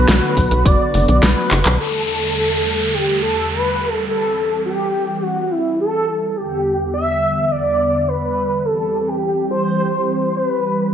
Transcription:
0.00 1.76 D3 medium
0.00 1.76 F#3 medium
0.00 1.76 B3 medium
0.00 1.76 F#4 medium
0.00 0.67 B4 loud
0.08 0.20 B1 loud
0.08 snare loud
0.08 closed hi-hat medium
0.37 0.49 B1 medium
0.37 kick medium
0.37 open hi-hat medium
0.51 0.63 B1 medium
0.51 closed hi-hat medium
0.65 0.77 F#1 loud
0.65 1.22 D5 loud
0.65 kick loud
0.65 closed hi-hat loud
0.94 1.06 F#1 medium
0.94 open hi-hat medium
1.08 1.20 B1 medium
1.08 closed hi-hat medium
1.23 1.35 B1 loud
1.23 1.76 B4 loud
1.23 snare loud
1.23 closed hi-hat loud
1.51 1.63 F#1 loud
1.51 clap medium
1.51 open hi-hat medium
1.65 1.77 B1 medium
1.65 clap loud
1.65 closed hi-hat medium
1.80 4.06 E2 medium
1.80 4.06 D3 medium
1.80 6.33 G3 medium
1.80 4.06 A3 medium
1.80 6.33 G4 medium
1.80 2.95 A4 loud
1.80 downlifter medium
2.94 3.22 G4 medium
3.22 3.49 A4 medium
3.51 3.93 B4 loud
3.93 4.04 A4 loud
4.08 6.34 E3 medium
4.08 6.35 C4 medium
4.08 4.61 A4 loud
4.65 5.24 G4 loud
5.22 5.52 F#4 loud
5.51 5.79 E4 medium
5.79 6.30 A4 loud
6.30 6.38 A4 medium
6.37 8.63 E2 medium
6.37 8.63 D3 medium
6.37 10.94 G3 medium
6.37 8.63 B3 medium
6.37 6.93 G4 loud
6.37 8.63 F#5 medium
6.94 7.52 E5 loud
7.51 8.09 D5 loud
8.08 8.67 B4 loud
8.65 10.92 E3 medium
8.65 10.92 C4 medium
8.65 10.92 G4 medium
8.65 9.10 A4 loud
9.08 9.50 G4 loud
9.51 10.36 C5 loud
10.36 10.47 C5 loud
10.47 10.93 B4 loud

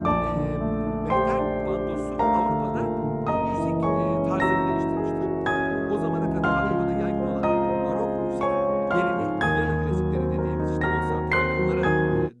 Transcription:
0.05 3.24 A#1 soft
0.05 1.07 D5 medium
0.05 1.08 A5 medium
0.05 1.11 D6 medium
0.36 0.76 D3 soft
0.61 1.02 A3 soft
0.87 1.28 D4 soft
1.10 1.54 G4 soft
1.10 2.14 C5 medium
1.10 2.14 G5 medium
1.10 2.18 C6 medium
1.39 1.81 D4 soft
1.66 2.08 G4 soft
1.94 2.36 D4 soft
2.19 2.64 A3 soft
2.19 3.24 A#4 medium
2.19 3.24 F5 medium
2.19 3.27 A#5 medium
2.49 2.91 D3 soft
2.74 3.17 A#2 soft
3.02 3.28 D3 soft
3.27 6.44 F#1 soft
3.27 3.81 D#5 medium
3.27 3.81 A#5 medium
3.27 3.84 D#6 medium
3.58 4.04 E3 soft
3.83 4.32 G#3 soft
3.83 4.39 C#5 soft
3.83 4.39 G#5 soft
3.83 4.42 C#6 medium
4.15 4.59 C#4 soft
4.40 4.85 F#4 soft
4.40 5.41 A#5 medium
4.40 5.41 E6 medium
4.40 5.44 A#6 medium
4.70 5.11 E4 soft
4.97 5.36 G#4 soft
5.21 5.61 F#4 soft
5.46 5.87 C#4 soft
5.46 6.43 G#5 medium
5.46 6.43 D#6 medium
5.46 6.46 G#6 medium
5.71 6.11 G#3 soft
5.98 6.37 E3 soft
6.22 6.45 C#2 soft
6.44 9.39 C#2 medium
6.44 7.40 F5 medium
6.44 7.40 C6 medium
6.44 7.43 F6 medium
6.71 7.10 F3 soft
6.96 7.35 G#3 soft
7.20 7.60 C4 soft
7.43 7.84 F4 soft
7.43 8.39 D#5 medium
7.43 8.39 A#5 medium
7.43 8.43 D#6 medium
7.69 8.09 C4 soft
7.95 8.34 G#4 soft
8.18 8.58 F4 soft
8.41 8.83 C4 soft
8.41 8.89 C#5 medium
8.41 8.90 G#5 medium
8.41 8.92 C#6 medium
8.69 9.09 G#3 soft
8.91 9.33 F3 soft
8.91 9.39 F5 medium
8.91 9.39 C6 medium
8.91 9.42 F6 medium
9.18 9.43 G#2 soft
9.41 12.30 D#2 medium
9.41 10.83 G#5 medium
9.41 10.83 D#6 medium
9.41 10.86 G#6 medium
9.67 10.06 D#3 soft
9.91 10.30 F#3 soft
10.15 10.54 C4 soft
10.39 10.77 A#4 soft
10.59 11.00 D#4 soft
10.81 11.24 F#4 soft
10.81 11.30 A#5 medium
10.81 11.30 F6 medium
10.81 11.33 A#6 medium
11.10 11.50 A#4 soft
11.32 11.75 C4 soft
11.32 11.80 C6 medium
11.32 11.80 F#6 medium
11.32 11.83 C7 medium
11.59 12.00 F#3 soft
11.83 12.26 D#3 soft
11.83 12.30 G#5 medium
11.83 12.30 D#6 medium
11.83 12.30 G#6 medium
12.11 12.30 A#2 soft

